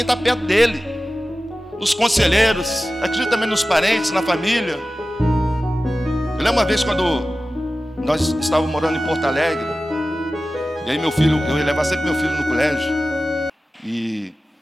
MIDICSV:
0, 0, Header, 1, 5, 480
1, 0, Start_track
1, 0, Tempo, 436047
1, 2385, Time_signature, 7, 2, 24, 8
1, 4772, Tempo, 428266
1, 15041, End_track
2, 0, Start_track
2, 0, Title_t, "Accordion"
2, 0, Program_c, 0, 21
2, 2626, Note_on_c, 0, 80, 87
2, 3071, Note_off_c, 0, 80, 0
2, 3111, Note_on_c, 0, 78, 100
2, 3825, Note_on_c, 0, 76, 78
2, 3845, Note_off_c, 0, 78, 0
2, 4294, Note_on_c, 0, 71, 79
2, 4313, Note_off_c, 0, 76, 0
2, 4767, Note_on_c, 0, 73, 70
2, 4784, Note_off_c, 0, 71, 0
2, 5218, Note_off_c, 0, 73, 0
2, 5257, Note_on_c, 0, 71, 72
2, 5745, Note_on_c, 0, 70, 75
2, 5753, Note_off_c, 0, 71, 0
2, 6190, Note_off_c, 0, 70, 0
2, 6468, Note_on_c, 0, 73, 79
2, 6697, Note_on_c, 0, 75, 79
2, 6711, Note_off_c, 0, 73, 0
2, 7185, Note_on_c, 0, 78, 76
2, 7192, Note_off_c, 0, 75, 0
2, 7858, Note_off_c, 0, 78, 0
2, 9333, Note_on_c, 0, 80, 92
2, 9816, Note_on_c, 0, 78, 100
2, 9826, Note_off_c, 0, 80, 0
2, 10485, Note_off_c, 0, 78, 0
2, 10539, Note_on_c, 0, 76, 90
2, 11011, Note_on_c, 0, 71, 81
2, 11024, Note_off_c, 0, 76, 0
2, 11450, Note_off_c, 0, 71, 0
2, 11498, Note_on_c, 0, 73, 86
2, 11734, Note_off_c, 0, 73, 0
2, 11734, Note_on_c, 0, 75, 80
2, 11965, Note_on_c, 0, 80, 84
2, 11972, Note_off_c, 0, 75, 0
2, 12184, Note_off_c, 0, 80, 0
2, 12209, Note_on_c, 0, 78, 97
2, 15041, Note_off_c, 0, 78, 0
2, 15041, End_track
3, 0, Start_track
3, 0, Title_t, "Celesta"
3, 0, Program_c, 1, 8
3, 2622, Note_on_c, 1, 71, 45
3, 2795, Note_on_c, 1, 87, 45
3, 2950, Note_on_c, 1, 76, 45
3, 4466, Note_off_c, 1, 71, 0
3, 4611, Note_off_c, 1, 87, 0
3, 4748, Note_off_c, 1, 76, 0
3, 12698, Note_on_c, 1, 73, 47
3, 14546, Note_off_c, 1, 73, 0
3, 15041, End_track
4, 0, Start_track
4, 0, Title_t, "Grand piano"
4, 0, Program_c, 2, 0
4, 0, Note_on_c, 2, 64, 59
4, 166, Note_off_c, 2, 64, 0
4, 212, Note_on_c, 2, 63, 61
4, 401, Note_off_c, 2, 63, 0
4, 448, Note_on_c, 2, 63, 67
4, 831, Note_off_c, 2, 63, 0
4, 931, Note_on_c, 2, 61, 62
4, 1123, Note_off_c, 2, 61, 0
4, 1176, Note_on_c, 2, 63, 58
4, 1367, Note_off_c, 2, 63, 0
4, 1419, Note_on_c, 2, 64, 50
4, 1611, Note_off_c, 2, 64, 0
4, 1657, Note_on_c, 2, 66, 61
4, 1853, Note_off_c, 2, 66, 0
4, 1897, Note_on_c, 2, 68, 61
4, 2287, Note_off_c, 2, 68, 0
4, 2389, Note_on_c, 2, 61, 74
4, 2580, Note_off_c, 2, 61, 0
4, 2627, Note_on_c, 2, 61, 65
4, 3010, Note_off_c, 2, 61, 0
4, 3106, Note_on_c, 2, 64, 57
4, 3297, Note_off_c, 2, 64, 0
4, 3348, Note_on_c, 2, 64, 66
4, 3537, Note_off_c, 2, 64, 0
4, 3583, Note_on_c, 2, 68, 63
4, 3964, Note_off_c, 2, 68, 0
4, 4059, Note_on_c, 2, 68, 63
4, 4250, Note_off_c, 2, 68, 0
4, 4301, Note_on_c, 2, 63, 66
4, 4489, Note_off_c, 2, 63, 0
4, 4538, Note_on_c, 2, 64, 69
4, 4726, Note_off_c, 2, 64, 0
4, 4776, Note_on_c, 2, 68, 71
4, 4967, Note_off_c, 2, 68, 0
4, 5021, Note_on_c, 2, 71, 63
4, 5404, Note_off_c, 2, 71, 0
4, 5501, Note_on_c, 2, 68, 72
4, 5692, Note_off_c, 2, 68, 0
4, 5737, Note_on_c, 2, 63, 81
4, 6123, Note_off_c, 2, 63, 0
4, 6220, Note_on_c, 2, 66, 69
4, 6413, Note_off_c, 2, 66, 0
4, 6466, Note_on_c, 2, 59, 71
4, 6655, Note_off_c, 2, 59, 0
4, 6697, Note_on_c, 2, 63, 73
4, 6890, Note_off_c, 2, 63, 0
4, 6939, Note_on_c, 2, 66, 67
4, 7131, Note_off_c, 2, 66, 0
4, 7178, Note_on_c, 2, 61, 83
4, 7370, Note_off_c, 2, 61, 0
4, 7420, Note_on_c, 2, 59, 73
4, 7612, Note_off_c, 2, 59, 0
4, 7658, Note_on_c, 2, 61, 75
4, 7851, Note_off_c, 2, 61, 0
4, 7894, Note_on_c, 2, 59, 68
4, 8281, Note_off_c, 2, 59, 0
4, 8374, Note_on_c, 2, 63, 65
4, 8760, Note_off_c, 2, 63, 0
4, 8851, Note_on_c, 2, 59, 70
4, 9046, Note_off_c, 2, 59, 0
4, 9097, Note_on_c, 2, 63, 79
4, 9289, Note_off_c, 2, 63, 0
4, 9333, Note_on_c, 2, 63, 73
4, 9716, Note_off_c, 2, 63, 0
4, 9810, Note_on_c, 2, 64, 67
4, 10003, Note_off_c, 2, 64, 0
4, 10045, Note_on_c, 2, 64, 76
4, 10239, Note_off_c, 2, 64, 0
4, 10286, Note_on_c, 2, 68, 69
4, 10669, Note_off_c, 2, 68, 0
4, 10769, Note_on_c, 2, 68, 67
4, 10959, Note_off_c, 2, 68, 0
4, 11007, Note_on_c, 2, 63, 78
4, 11197, Note_off_c, 2, 63, 0
4, 11247, Note_on_c, 2, 64, 64
4, 11435, Note_off_c, 2, 64, 0
4, 11488, Note_on_c, 2, 68, 71
4, 11675, Note_off_c, 2, 68, 0
4, 11729, Note_on_c, 2, 71, 70
4, 12107, Note_off_c, 2, 71, 0
4, 12202, Note_on_c, 2, 68, 71
4, 12391, Note_off_c, 2, 68, 0
4, 12438, Note_on_c, 2, 63, 81
4, 12819, Note_off_c, 2, 63, 0
4, 12915, Note_on_c, 2, 66, 70
4, 13105, Note_off_c, 2, 66, 0
4, 13153, Note_on_c, 2, 61, 66
4, 13344, Note_off_c, 2, 61, 0
4, 13392, Note_on_c, 2, 63, 73
4, 13584, Note_off_c, 2, 63, 0
4, 13636, Note_on_c, 2, 66, 69
4, 13827, Note_off_c, 2, 66, 0
4, 13878, Note_on_c, 2, 63, 72
4, 14069, Note_off_c, 2, 63, 0
4, 14117, Note_on_c, 2, 61, 68
4, 14311, Note_off_c, 2, 61, 0
4, 14354, Note_on_c, 2, 63, 77
4, 14551, Note_off_c, 2, 63, 0
4, 14600, Note_on_c, 2, 61, 73
4, 14995, Note_off_c, 2, 61, 0
4, 15041, End_track
5, 0, Start_track
5, 0, Title_t, "Analog synth bass"
5, 0, Program_c, 3, 38
5, 0, Note_on_c, 3, 30, 72
5, 1855, Note_off_c, 3, 30, 0
5, 2385, Note_on_c, 3, 37, 76
5, 5691, Note_off_c, 3, 37, 0
5, 5738, Note_on_c, 3, 35, 77
5, 9055, Note_off_c, 3, 35, 0
5, 9100, Note_on_c, 3, 40, 81
5, 12391, Note_off_c, 3, 40, 0
5, 12436, Note_on_c, 3, 39, 77
5, 15041, Note_off_c, 3, 39, 0
5, 15041, End_track
0, 0, End_of_file